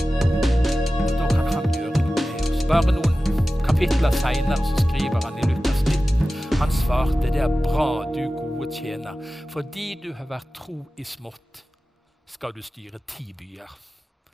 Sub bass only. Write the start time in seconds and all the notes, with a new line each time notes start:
Already playing: D#1
0.43 A#1
0.65 D#1
2.39 D#1
2.82 A#1
3.04 D#1
3.91 A#1
4.13 D#1
5.65 F#1
5.87 F#1
6.08 A#1
6.52 D#1